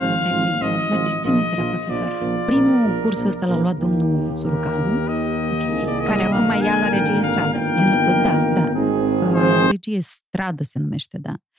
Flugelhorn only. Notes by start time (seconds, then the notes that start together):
0.00 F4
0.30 F4
0.60 F4
0.92 F4
1.25 F4
1.57 F4
1.90 F4
2.53 A#4
3.48 A#4
3.80 G4
4.44 G4
5.09 G4
5.70 G#4
6.32 A#4
7.54 A#4
8.75 G#4
9.36 G#4
9.68 G4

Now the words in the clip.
Regie. La ce, cine era profesor? Primul cursul ăsta l-a luat domnul Țurcanu. Ok. Care Ah. acum ia la regie stradă. Eu, domnul nu- Țurcanu. da, da. Uh, regie stradă se numește, da.